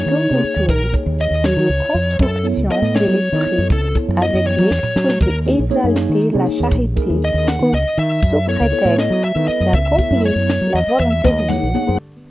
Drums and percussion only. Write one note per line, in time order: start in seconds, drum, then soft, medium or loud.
0.19 closed hi-hat medium
0.43 closed hi-hat medium
0.69 kick loud
0.69 closed hi-hat medium
0.94 kick medium
0.94 closed hi-hat medium
1.19 closed hi-hat medium
1.44 snare medium
1.44 closed hi-hat medium
1.69 closed hi-hat medium
1.94 closed hi-hat medium
2.19 kick loud
2.19 closed hi-hat medium
2.45 closed hi-hat medium
2.70 closed hi-hat medium
2.95 snare medium
2.95 closed hi-hat medium
3.20 closed hi-hat medium
3.45 closed hi-hat medium
3.70 kick loud
3.70 closed hi-hat medium
3.95 kick medium
3.95 closed hi-hat medium
4.20 closed hi-hat medium
4.46 high tom soft
4.58 high tom medium
4.71 snare medium
4.83 mid tom medium
4.96 snare medium
5.09 snare medium
5.20 kick loud
5.20 closed hi-hat medium
5.45 closed hi-hat medium
5.71 closed hi-hat medium
5.96 snare medium
5.96 closed hi-hat medium
6.21 closed hi-hat medium
6.46 closed hi-hat medium
6.71 kick loud
6.71 closed hi-hat medium
6.97 kick medium
6.97 closed hi-hat medium
7.22 closed hi-hat medium
7.48 snare loud
7.48 closed hi-hat medium
7.72 closed hi-hat medium
7.97 closed hi-hat medium
8.22 kick loud
8.22 closed hi-hat medium
8.48 closed hi-hat medium
8.73 closed hi-hat medium
8.98 snare medium
8.98 closed hi-hat medium
9.23 closed hi-hat medium
9.48 closed hi-hat medium
9.73 kick loud
9.73 closed hi-hat medium
9.98 kick medium
9.98 closed hi-hat medium
10.24 closed hi-hat medium
10.49 snare medium
10.49 closed hi-hat medium
10.75 closed hi-hat medium
11.00 closed hi-hat medium
11.25 kick loud
11.25 closed hi-hat medium
11.25 high conga loud
11.25 low conga soft
11.50 closed hi-hat medium
11.50 low conga medium
11.63 low conga soft
11.75 closed hi-hat medium
11.75 high conga medium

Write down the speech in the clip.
tumultuer les constructions de l'esprit avec l'excuse d'exalter la charité ou sous prétexte d'accomplir la volonté de Dieu.